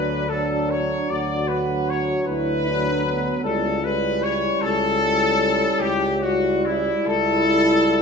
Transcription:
0.00 0.96 D2 medium
0.00 0.28 F#3 medium
0.00 0.28 D4 medium
0.00 1.06 D4 medium
0.00 0.30 B4 loud
0.29 1.47 F#3 medium
0.29 1.47 D4 medium
0.29 0.70 A4 medium
0.70 1.10 C#5 medium
1.09 2.13 D2 medium
1.09 2.27 F#4 medium
1.09 1.49 D5 medium
1.48 2.63 F#3 medium
1.48 2.63 D4 medium
1.48 1.88 B4 medium
1.89 2.27 C#5 medium
2.26 3.30 D2 medium
2.26 2.65 E4 medium
2.26 3.41 B4 medium
2.65 3.42 F#3 medium
2.65 3.05 D4 medium
2.65 3.43 D4 medium
3.05 3.44 B3 medium
3.43 4.48 C#2 medium
3.43 3.82 G3 medium
3.43 6.88 C#4 medium
3.43 3.83 E4 medium
3.43 3.82 A4 medium
3.83 4.99 G3 medium
3.83 4.99 E4 medium
3.83 4.23 B4 medium
4.23 4.62 C#5 medium
4.62 5.65 C#2 medium
4.62 5.79 A4 loud
5.02 6.03 G3 medium
5.02 6.02 E4 medium
5.80 6.91 C#2 medium
5.80 6.20 G4 loud
6.19 7.45 G3 medium
6.19 7.44 E4 medium
6.19 6.62 F#4 medium
6.65 7.07 E4 medium
7.05 8.02 C#2 medium
7.05 8.02 E4 medium
7.05 8.02 A4 loud
7.47 8.02 G3 medium
7.47 8.02 E4 medium

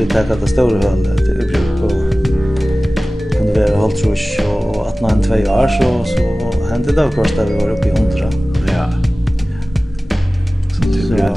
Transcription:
0.00 1.48 G3 medium
0.00 1.49 D4 medium
0.00 1.50 F4 medium
0.00 1.51 A#4 medium
0.10 0.66 C2 loud
0.10 snare medium
0.10 closed hi-hat loud
0.33 closed hi-hat soft
0.46 1.20 A#4 medium
0.46 kick medium
0.46 closed hi-hat medium
0.69 muted upright bass stroke soft
0.69 closed hi-hat soft
0.82 1.49 A#1 medium
0.82 closed hi-hat medium
1.04 closed hi-hat soft
1.18 1.41 G4 medium
1.18 kick loud
1.18 closed hi-hat medium
1.41 1.54 A4 medium
1.41 closed hi-hat soft
1.51 2.21 C#2 loud
1.51 2.23 F3 medium
1.51 2.24 C#4 medium
1.51 2.25 D#4 medium
1.51 1.90 F4 medium
1.51 2.25 B4 medium
1.51 snare loud
1.51 closed hi-hat medium
1.77 closed hi-hat soft
1.89 2.63 G4 medium
1.89 closed hi-hat medium
2.12 kick loud
2.12 closed hi-hat soft
2.22 2.92 C2 loud
2.22 5.05 E3 medium
2.22 5.06 C4 medium
2.22 kick loud
2.22 closed hi-hat loud
2.26 5.07 D4 medium
2.26 5.08 A#4 medium
2.60 3.21 A#4 medium
2.60 closed hi-hat medium
2.83 kick medium
2.83 closed hi-hat soft
2.96 3.52 A1 medium
2.96 snare loud
2.96 closed hi-hat medium
3.19 3.25 A4 medium
3.19 closed hi-hat soft
3.32 3.69 C5 medium
3.32 kick loud
3.32 closed hi-hat medium
3.55 muted upright bass stroke soft
3.55 kick medium
3.55 closed hi-hat soft
3.67 4.36 G1 medium
3.67 4.05 A#4 medium
3.67 closed hi-hat medium
3.90 closed hi-hat soft
4.03 4.27 D5 medium
4.03 kick medium
4.03 closed hi-hat medium
4.25 4.34 C5 medium
4.25 closed hi-hat soft
4.38 5.07 G1 medium
4.38 5.07 D5 medium
4.38 snare loud
4.38 closed hi-hat medium
4.61 closed hi-hat soft
4.74 closed hi-hat medium
4.97 closed hi-hat soft
5.06 7.18 G3 medium
5.06 7.20 D4 medium
5.06 kick loud
5.06 closed hi-hat loud
5.10 5.78 G1 loud
5.10 7.21 F4 medium
5.10 5.20 A4 medium
5.20 7.25 A#4 medium
5.45 5.80 F5 loud
5.45 closed hi-hat medium
5.68 snare soft
5.68 closed hi-hat soft
5.81 6.50 F2 medium
5.81 6.06 D5 medium
5.81 snare loud
5.81 closed hi-hat medium
6.04 6.18 C5 loud
6.04 closed hi-hat soft
6.17 6.91 A#4 medium
6.17 kick medium
6.17 closed hi-hat medium
6.40 closed hi-hat soft
6.52 7.21 D2 loud
6.52 closed hi-hat medium
6.75 closed hi-hat soft
6.89 7.14 A4 medium
6.89 kick medium
6.89 closed hi-hat medium
7.12 7.26 A#4 medium
7.12 closed hi-hat soft
7.22 7.93 C#2 medium
7.22 7.32 E3 soft
7.22 7.95 C#4 soft
7.22 7.96 D#4 medium
7.22 7.97 B4 medium
7.22 snare loud
7.22 closed hi-hat medium
7.27 7.98 F3 medium
7.27 7.49 B4 medium
7.47 8.16 C#5 medium
7.47 closed hi-hat soft
7.60 closed hi-hat medium
7.83 kick loud
7.83 closed hi-hat medium
7.92 10.75 E3 medium
7.92 10.77 C4 medium
7.96 8.64 C2 loud
7.96 10.78 D4 medium
7.96 10.79 A#4 medium
7.96 kick loud
7.96 closed hi-hat loud
8.19 closed hi-hat soft
8.31 closed hi-hat medium
8.55 kick medium
8.55 snare soft
8.55 closed hi-hat medium
8.68 9.24 A#1 medium
8.68 snare medium
8.68 closed hi-hat medium
8.91 closed hi-hat soft
9.04 kick loud
9.04 closed hi-hat medium
9.27 kick medium
9.27 closed hi-hat soft
9.39 10.07 G1 medium
9.39 closed hi-hat loud
9.62 closed hi-hat soft
9.76 kick medium
9.76 closed hi-hat medium
9.99 closed hi-hat soft
10.10 10.78 F#1 medium
10.10 snare loud
10.10 closed hi-hat medium
10.34 closed hi-hat soft
10.47 closed hi-hat medium
10.70 closed hi-hat medium
10.78 11.28 F3 medium
10.78 11.28 A#3 medium
10.78 kick loud
10.83 11.28 G1 medium
10.83 11.28 D4 medium
10.83 11.28 G4 medium
10.83 closed hi-hat loud
11.18 11.28 F5 medium
11.18 closed hi-hat medium

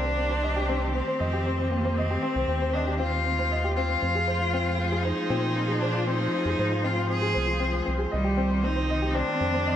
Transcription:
0.00 1.02 C2 loud
0.00 4.03 D#3 medium
0.00 0.56 A#3 medium
0.00 0.91 D4 loud
0.00 4.02 G4 medium
0.00 1.54 D6 medium
0.05 0.12 C4 medium
0.17 0.30 C4 medium
0.17 5.18 C4 medium
0.30 0.43 C5 medium
0.30 9.75 C5 medium
0.43 0.55 D#5 medium
0.56 0.68 G4 medium
0.69 0.81 C4 loud
0.82 0.89 C4 medium
0.94 1.72 C4 medium
0.94 1.07 C4 medium
1.08 1.20 C5 medium
1.20 2.18 F2 loud
1.20 1.32 D#5 medium
1.33 1.45 G4 medium
1.46 1.57 C4 medium
1.59 1.66 C4 medium
1.70 1.98 A#3 medium
1.70 1.84 C4 medium
1.85 1.97 C5 medium
1.96 2.75 C4 loud
1.96 2.10 D#5 medium
2.10 2.22 G4 medium
2.22 2.35 C4 loud
2.36 2.45 C2 medium
2.36 2.43 C4 medium
2.48 3.97 D#2 loud
2.48 2.61 C4 medium
2.62 2.74 C5 medium
2.73 2.98 D4 medium
2.73 2.87 D#5 medium
2.87 2.99 G4 medium
2.99 3.11 C4 loud
2.99 3.72 F4 loud
3.12 3.20 C4 medium
3.26 3.38 C4 medium
3.39 3.51 C5 medium
3.51 3.63 D#5 medium
3.64 3.76 G4 medium
3.75 3.88 C4 loud
3.75 5.04 F4 loud
3.89 3.97 C4 medium
4.01 5.13 F2 loud
4.01 8.12 F3 medium
4.01 4.14 C4 medium
4.13 9.75 F4 medium
4.13 8.12 G#4 medium
4.13 4.27 G#4 medium
4.28 4.40 C5 medium
4.42 4.53 F4 medium
4.54 4.65 C4 loud
4.66 4.74 C4 medium
4.79 4.91 C4 medium
4.92 5.04 G#4 medium
5.03 5.81 D#4 loud
5.03 5.17 C5 medium
5.17 5.30 F4 medium
5.30 6.28 A#2 loud
5.30 5.41 C4 loud
5.43 5.50 C4 medium
5.55 5.68 C4 medium
5.68 5.81 G#4 medium
5.80 6.08 D4 loud
5.80 5.94 C5 medium
5.95 6.07 F4 medium
6.06 6.19 C4 loud
6.06 6.86 D#4 loud
6.20 6.27 C4 medium
6.33 6.45 C4 medium
6.45 6.55 F2 medium
6.45 6.58 G#4 medium
6.59 7.35 G#2 loud
6.59 6.71 C5 medium
6.72 6.84 F4 medium
6.84 6.95 C4 loud
6.84 7.09 F4 loud
6.97 7.04 C4 medium
7.10 7.22 C4 medium
7.10 7.83 G#4 loud
7.22 7.35 G#4 medium
7.34 7.82 C2 loud
7.34 7.47 C5 medium
7.47 7.60 F4 medium
7.60 7.71 C4 medium
7.73 7.81 C4 medium
7.85 8.06 C2 loud
7.85 7.98 C4 medium
7.98 8.11 G#4 medium
8.12 9.23 C2 loud
8.12 9.75 D#3 loud
8.12 8.66 G3 loud
8.12 8.24 D#5 medium
8.24 8.37 G4 medium
8.37 8.49 C4 loud
8.37 9.75 C4 medium
8.51 8.58 C4 medium
8.64 8.76 C4 medium
8.64 9.16 D#4 loud
8.76 8.88 C5 medium
8.90 9.75 G4 medium
8.90 9.02 D#5 medium
9.02 9.14 G4 medium
9.15 9.26 C4 loud
9.15 9.75 D4 loud
9.28 9.35 C4 medium
9.41 9.75 F2 loud
9.41 9.53 C4 medium
9.54 9.66 C5 medium
9.66 9.75 D#5 medium

